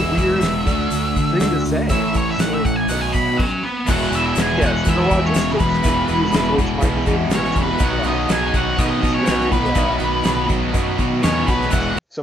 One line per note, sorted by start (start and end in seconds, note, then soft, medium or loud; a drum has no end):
0.00 0.38 E1 medium
0.00 0.64 E2 medium
0.00 0.64 B2 loud
0.00 0.65 E3 medium
0.00 0.66 G#3 medium
0.00 0.66 B3 loud
0.00 0.66 E4 loud
0.00 0.32 G#4 loud
0.00 0.32 B4 medium
0.00 0.17 E5 loud
0.00 0.33 E5 loud
0.18 1.62 E5 loud
0.18 kick medium
0.18 open hi-hat medium
0.18 shaker medium
0.41 0.64 E1 medium
0.41 0.61 G#4 medium
0.41 0.62 B4 medium
0.41 0.62 E5 medium
0.41 snare loud
0.41 open hi-hat medium
0.41 shaker loud
0.66 0.89 D2 medium
0.66 1.89 D3 medium
0.66 1.89 A3 loud
0.66 1.90 D4 loud
0.66 1.26 F#4 medium
0.66 1.90 F#4 loud
0.66 1.26 A4 medium
0.66 1.26 D5 medium
0.66 kick loud
0.66 snare soft
0.66 open hi-hat medium
0.66 shaker medium
0.91 1.14 D2 medium
0.91 open hi-hat medium
0.91 shaker loud
1.16 1.39 D3 medium
1.16 kick medium
1.16 open hi-hat medium
1.16 shaker medium
1.40 1.63 D2 medium
1.40 1.80 F#4 medium
1.40 1.80 A4 medium
1.40 1.80 D5 loud
1.40 snare loud
1.40 open hi-hat medium
1.40 shaker loud
1.65 1.89 D2 medium
1.65 open hi-hat medium
1.65 shaker medium
1.89 2.36 A1 medium
1.89 2.88 A2 loud
1.89 2.88 E3 medium
1.89 2.88 A3 loud
1.89 2.89 C#4 medium
1.89 2.29 E4 loud
1.89 2.89 E4 loud
1.89 2.30 A4 medium
1.89 2.30 C#5 loud
1.89 2.14 E5 loud
1.89 kick loud
1.89 open hi-hat medium
1.89 shaker loud
2.14 2.30 C#5 loud
2.14 kick medium
2.14 open hi-hat medium
2.14 shaker medium
2.30 2.41 E5 loud
2.39 2.62 A1 loud
2.39 2.59 E4 medium
2.39 2.60 A4 medium
2.39 2.60 C#5 medium
2.39 2.52 F#5 loud
2.39 snare loud
2.39 open hi-hat medium
2.39 shaker loud
2.54 2.65 E5 medium
2.64 2.87 A1 medium
2.64 2.84 E4 medium
2.64 2.84 A4 medium
2.64 2.85 C#5 medium
2.64 2.76 F#5 medium
2.64 kick medium
2.64 open hi-hat medium
2.64 shaker medium
2.76 2.89 G#5 medium
2.88 3.11 B1 medium
2.88 3.37 B2 medium
2.88 3.37 D#3 medium
2.88 3.37 F#3 loud
2.88 3.38 B3 loud
2.88 3.38 D#4 loud
2.88 3.29 F#4 medium
2.88 3.29 B4 medium
2.88 3.01 F#5 loud
2.88 open hi-hat medium
2.88 shaker loud
2.92 3.30 D#5 medium
3.01 3.13 G#5 loud
3.13 3.37 B2 medium
3.13 3.37 B5 loud
3.13 kick medium
3.13 open hi-hat medium
3.13 shaker medium
3.37 3.63 C#5 medium
3.37 3.86 F#5 loud
3.37 kick loud
3.37 crash medium
3.42 3.63 C#4 medium
3.63 3.88 B3 medium
3.63 3.88 B4 medium
3.87 4.09 E1 loud
3.87 4.11 E2 loud
3.87 4.11 B2 loud
3.87 4.11 E3 loud
3.87 4.12 G#3 loud
3.87 4.12 B3 loud
3.87 4.07 E4 loud
3.87 4.13 E4 loud
3.87 4.08 G#4 medium
3.87 4.08 B4 medium
3.87 4.08 E5 loud
3.87 4.14 F#5 loud
3.87 kick loud
3.87 crash loud
3.87 crash medium
3.87 shaker loud
3.92 4.13 F#4 medium
4.11 4.33 E1 medium
4.11 4.36 E2 medium
4.11 4.36 B2 medium
4.11 4.36 E3 medium
4.11 4.36 G#3 medium
4.11 4.36 B3 medium
4.11 4.32 E4 medium
4.11 4.37 E4 loud
4.11 4.32 G#4 medium
4.11 4.32 B4 medium
4.11 4.32 E5 medium
4.11 shaker medium
4.15 4.37 E4 medium
4.15 4.37 E5 loud
4.36 4.58 E1 medium
4.36 4.60 E2 medium
4.36 4.60 B2 medium
4.36 4.61 E3 medium
4.36 4.62 G#3 medium
4.36 4.62 B3 medium
4.36 4.76 E4 medium
4.36 4.62 E4 loud
4.36 4.77 G#4 medium
4.36 4.77 B4 medium
4.36 4.77 E5 medium
4.36 snare loud
4.36 crash medium
4.36 shaker loud
4.41 4.62 G#4 medium
4.41 4.65 G#5 loud
4.60 4.82 E1 medium
4.60 4.83 E2 medium
4.60 4.84 B2 loud
4.60 4.85 E3 loud
4.60 4.86 G#3 loud
4.60 4.87 B3 loud
4.60 4.87 E4 loud
4.60 4.86 F#4 medium
4.60 kick medium
4.60 shaker medium
4.66 4.89 F#5 medium
4.85 5.07 E2 medium
4.85 5.08 B2 loud
4.85 5.10 E3 medium
4.85 5.10 G#3 medium
4.85 5.11 B3 loud
4.85 5.25 E4 medium
4.85 5.11 E4 loud
4.85 5.25 G#4 medium
4.85 5.25 B4 medium
4.85 5.26 E5 medium
4.85 kick loud
4.85 crash medium
4.85 shaker loud
4.89 5.23 E4 medium
4.89 5.25 E5 medium
5.09 5.34 E2 medium
5.09 5.31 E2 loud
5.09 5.34 B2 loud
5.09 5.34 E3 medium
5.09 5.35 G#3 medium
5.09 5.36 B3 medium
5.09 5.36 E4 loud
5.09 kick medium
5.09 shaker medium
5.26 5.53 C#4 medium
5.26 5.55 C#5 medium
5.34 5.55 E1 medium
5.34 5.58 E2 medium
5.34 5.59 B2 medium
5.34 5.60 E3 medium
5.34 5.60 G#3 medium
5.34 5.61 B3 medium
5.34 5.74 E4 medium
5.34 5.61 E4 medium
5.34 5.75 G#4 medium
5.34 5.75 B4 medium
5.34 5.76 E5 medium
5.34 snare loud
5.34 crash medium
5.34 shaker loud
5.51 5.59 G#3 medium
5.51 5.59 G#4 medium
5.59 5.81 E1 medium
5.59 5.83 E2 medium
5.59 5.84 B2 medium
5.59 5.84 E3 medium
5.59 5.85 G#3 loud
5.59 5.85 B3 loud
5.59 5.85 E4 loud
5.59 6.54 B4 medium
5.59 kick medium
5.59 shaker medium
5.64 6.56 B3 medium
5.74 snare soft
5.83 6.05 E1 loud
5.83 6.07 E2 loud
5.83 6.08 B2 loud
5.83 6.08 E3 medium
5.83 6.08 G#3 loud
5.83 6.09 B3 loud
5.83 6.03 E4 loud
5.83 6.08 E4 loud
5.83 6.03 G#4 medium
5.83 6.04 B4 loud
5.83 6.04 E5 loud
5.83 kick loud
5.83 crash medium
5.83 shaker loud
6.07 6.29 E1 medium
6.07 6.32 E2 medium
6.07 6.33 B2 medium
6.07 6.33 E3 medium
6.07 6.33 G#3 medium
6.07 6.35 B3 loud
6.07 6.27 E4 medium
6.07 6.34 E4 medium
6.07 6.28 G#4 medium
6.07 6.28 B4 medium
6.07 6.28 E5 medium
6.07 shaker medium
6.32 6.54 E1 loud
6.32 6.56 E2 medium
6.32 6.57 B2 medium
6.32 6.57 E3 medium
6.32 6.57 G#3 medium
6.32 6.58 B3 medium
6.32 6.72 E4 medium
6.32 6.57 E4 medium
6.32 6.72 G#4 medium
6.32 6.73 B4 medium
6.32 6.73 E5 loud
6.32 snare loud
6.32 crash medium
6.32 shaker medium
6.57 6.79 E1 medium
6.57 6.81 E2 loud
6.57 6.82 B2 medium
6.57 6.80 E3 loud
6.57 6.81 G#3 loud
6.57 6.82 B3 loud
6.57 6.82 E4 loud
6.57 kick medium
6.57 shaker medium
6.81 7.03 B1 loud
6.81 7.05 E2 medium
6.81 7.05 B2 medium
6.81 7.06 E3 medium
6.81 7.06 G#3 medium
6.81 7.07 B3 loud
6.81 7.21 E4 medium
6.81 7.07 E4 loud
6.81 7.21 G#4 medium
6.81 7.22 B4 medium
6.81 7.22 E5 medium
6.81 kick loud
6.81 crash medium
6.81 shaker medium
7.06 7.31 E2 loud
7.06 7.28 E2 medium
7.06 7.31 B2 loud
7.06 7.31 E3 loud
7.06 7.31 G#3 medium
7.06 7.32 B3 loud
7.06 7.32 E4 loud
7.06 kick loud
7.06 shaker medium
7.30 7.51 A1 loud
7.30 7.55 E2 medium
7.30 7.55 B2 medium
7.30 7.56 E3 medium
7.30 7.56 G#3 medium
7.30 7.57 B3 medium
7.30 7.70 E4 medium
7.30 7.57 E4 medium
7.30 7.70 G#4 medium
7.30 7.71 B4 medium
7.30 7.71 E5 medium
7.30 snare loud
7.30 crash medium
7.30 shaker loud
7.35 7.58 C#4 medium
7.35 7.56 C#5 medium
7.44 snare soft
7.55 7.77 E1 medium
7.55 7.79 E2 medium
7.55 7.79 B2 medium
7.55 7.80 E3 medium
7.55 7.80 G#3 medium
7.55 7.81 B3 medium
7.55 7.80 E4 loud
7.55 kick medium
7.55 shaker medium
7.60 7.81 B3 medium
7.60 7.82 B4 medium
7.79 8.01 B1 loud
7.79 8.04 B2 loud
7.79 8.04 D#3 loud
7.79 8.06 F#3 loud
7.79 8.06 B3 loud
7.79 8.00 D#4 loud
7.79 8.06 D#4 loud
7.79 8.00 F#4 loud
7.79 8.00 B4 loud
7.79 8.00 D#5 loud
7.79 kick loud
7.79 crash medium
7.79 shaker medium
7.84 8.06 F#4 medium
7.84 8.05 F#5 loud
8.03 8.25 B1 medium
8.03 8.30 B2 medium
8.03 8.30 D#3 medium
8.03 8.30 F#3 loud
8.03 8.31 B3 medium
8.03 8.24 D#4 medium
8.03 8.32 D#4 medium
8.03 8.24 F#4 medium
8.03 8.25 B4 medium
8.03 8.25 D#5 medium
8.03 shaker medium
8.07 8.29 D#4 medium
8.07 8.31 D#5 medium
8.27 8.51 B1 loud
8.27 8.53 B2 medium
8.27 8.52 D#3 medium
8.27 8.54 F#3 medium
8.27 8.67 D#4 medium
8.27 8.68 F#4 medium
8.27 8.68 B4 medium
8.27 8.68 D#5 medium
8.27 snare loud
8.27 crash medium
8.27 shaker medium
8.31 8.54 B3 loud
8.31 8.55 D#4 loud
8.31 8.54 G#4 medium
8.31 8.53 G#5 loud
8.54 8.75 B1 medium
8.54 8.76 B2 loud
8.54 8.77 D#3 loud
8.54 8.77 F#3 loud
8.54 8.78 B3 loud
8.54 8.78 D#4 loud
8.54 8.80 F#5 loud
8.54 kick medium
8.54 shaker medium
8.58 8.79 F#4 medium
8.77 9.01 B2 medium
8.77 8.99 B2 medium
8.77 9.02 D#3 medium
8.77 9.02 F#3 medium
8.77 9.03 B3 medium
8.77 9.17 D#4 medium
8.77 9.03 D#4 medium
8.77 9.14 D#4 medium
8.77 9.17 F#4 medium
8.77 9.18 B4 medium
8.77 9.14 D#5 loud
8.77 9.18 D#5 medium
8.77 kick loud
8.77 crash medium
8.77 shaker medium
9.03 9.25 B2 medium
9.03 9.24 B2 loud
9.03 9.26 D#3 medium
9.03 9.26 F#3 loud
9.03 9.27 B3 loud
9.03 9.27 D#4 loud
9.03 kick loud
9.03 shaker medium
9.14 9.51 C#4 medium
9.14 9.49 C#5 medium
9.26 9.48 B1 loud
9.26 9.49 B2 medium
9.26 9.49 D#3 medium
9.26 9.50 F#3 loud
9.26 9.52 B3 medium
9.26 9.66 D#4 medium
9.26 9.51 D#4 medium
9.26 9.66 F#4 medium
9.26 9.67 B4 medium
9.26 9.67 D#5 medium
9.26 snare loud
9.26 crash medium
9.26 shaker medium
9.41 snare soft
9.51 9.73 B1 medium
9.51 9.73 B2 medium
9.51 9.74 D#3 loud
9.51 9.74 F#3 loud
9.51 9.75 B3 medium
9.51 10.46 B3 medium
9.51 9.75 D#4 loud
9.51 10.46 B4 medium
9.51 kick medium
9.51 shaker medium
9.64 snare soft
9.74 9.97 B1 loud
9.74 9.98 B2 loud
9.74 9.99 D#3 loud
9.74 9.99 F#3 loud
9.74 10.00 B3 loud
9.74 9.95 D#4 loud
9.74 10.00 D#4 loud
9.74 9.96 F#4 loud
9.74 9.96 B4 medium
9.74 9.97 D#5 loud
9.74 kick loud
9.74 crash medium
9.74 shaker medium
9.99 10.21 B1 medium
9.99 10.22 B2 medium
9.99 10.23 D#3 medium
9.99 10.23 F#3 medium
9.99 10.24 B3 medium
9.99 10.20 D#4 medium
9.99 10.24 D#4 medium
9.99 10.20 F#4 medium
9.99 10.21 B4 medium
9.99 10.21 D#5 medium
9.99 shaker medium
10.23 10.46 B1 medium
10.23 10.47 B2 medium
10.23 10.47 D#3 medium
10.23 10.48 F#3 medium
10.23 10.49 B3 medium
10.23 10.63 D#4 medium
10.23 10.49 D#4 medium
10.23 10.64 F#4 medium
10.23 10.64 B4 medium
10.23 10.64 D#5 loud
10.23 snare loud
10.23 crash medium
10.23 shaker medium
10.49 10.71 B1 medium
10.49 10.71 B2 loud
10.49 10.72 D#3 loud
10.49 10.72 F#3 loud
10.49 10.73 B3 loud
10.49 10.73 D#4 loud
10.49 kick loud
10.49 shaker medium
10.72 10.95 F#2 medium
10.72 10.97 B2 medium
10.72 10.97 D#3 medium
10.72 10.98 F#3 medium
10.72 10.98 B3 loud
10.72 11.13 D#4 medium
10.72 10.98 D#4 medium
10.72 11.13 F#4 medium
10.72 11.14 B4 medium
10.72 11.14 D#5 loud
10.72 kick loud
10.72 crash medium
10.72 shaker medium
10.98 11.21 B2 medium
10.98 11.20 B2 medium
10.98 11.21 D#3 loud
10.98 11.22 F#3 medium
10.98 11.23 B3 loud
10.98 11.23 D#4 loud
10.98 kick medium
10.98 shaker medium
11.22 11.45 E2 medium
11.22 11.46 B2 medium
11.22 11.46 D#3 medium
11.22 11.47 F#3 medium
11.22 11.48 B3 medium
11.22 11.47 C#4 medium
11.22 11.62 D#4 medium
11.22 11.47 D#4 medium
11.22 11.63 F#4 medium
11.22 11.63 B4 medium
11.22 11.49 C#5 medium
11.22 11.63 D#5 medium
11.22 snare loud
11.22 crash medium
11.22 shaker loud
11.47 11.69 B1 medium
11.47 11.71 B2 medium
11.47 11.71 D#3 medium
11.47 11.71 F#3 medium
11.47 11.73 B3 loud
11.47 11.71 D#4 loud
11.47 11.73 B4 medium
11.47 kick medium
11.47 shaker medium
11.51 11.73 B3 medium
11.61 snare soft
11.71 11.93 E1 loud
11.71 11.95 E2 loud
11.71 11.95 B2 loud
11.71 11.97 E3 loud
11.71 11.98 G#3 loud
11.71 11.98 B3 loud
11.71 11.92 E4 loud
11.71 11.98 E4 loud
11.71 11.92 G#4 medium
11.71 11.92 B4 medium
11.71 11.92 E5 loud
11.71 11.98 F#5 loud
11.71 kick loud
11.71 crash medium
11.71 shaker loud
11.77 11.98 F#4 medium
11.96 11.99 E2 medium
11.96 11.99 E4 medium